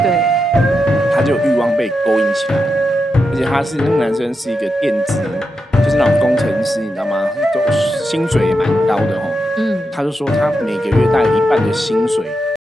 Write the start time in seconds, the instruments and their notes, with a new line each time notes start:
Already playing: ney F5
0.21 darbuka ka
0.54 ney C5, darbuka dum, frame drum
0.69 ney C#5
0.87 frame drum
1.19 ney D5, darbuka tek, frame drum
1.86 ney D5
1.91 ney C#5
2.00 darbuka ka
2.32 darbuka ka
2.49 ney C#5, darbuka tek, frame drum
2.82 darbuka ka
3.14 ney A#4, darbuka dum, frame drum
3.31 darbuka ka
3.46 darbuka tek, frame drum
3.79 ney A4, darbuka tek, frame drum
3.95 darbuka ka
4.11 darbuka ka
4.27 darbuka ka
4.44 ney C#5, darbuka ka
4.76 darbuka ka
4.92 darbuka ka
5.05 ney D5, darbuka tek, frame drum
5.15 ney C#5
5.24 ney A#4, darbuka ka
5.33 ney C#5
5.42 darbuka tek
5.58 darbuka ka
5.73 ney D5, frame drum, darbuka dum
6.06 darbuka tek, frame drum
6.37 ney C#5, darbuka tek, frame drum
6.96 ney E5
7.03 ney D5
7.20 darbuka ka
7.35 ney D5
7.43 ney E5
7.49 ney D5 E5, darbuka ka
7.67 darbuka tek, frame drum
7.94 ney C#5
8.00 ney A#4, darbuka ka
8.32 ney A4, darbuka dum, frame drum
8.64 ney A4, darbuka tek, frame drum
8.97 ney C#5, darbuka tek, frame drum
9.78 darbuka ka
10.11 darbuka ka
10.27 ney D5, darbuka tek, frame drum
10.53 ney C#5
10.60 ney A#4, darbuka ka
10.92 ney A4 A#4, darbuka dum, frame drum
11.25 darbuka tek, frame drum
11.57 ney A#4, darbuka tek, frame drum
11.89 ney A4
12.24 ney D5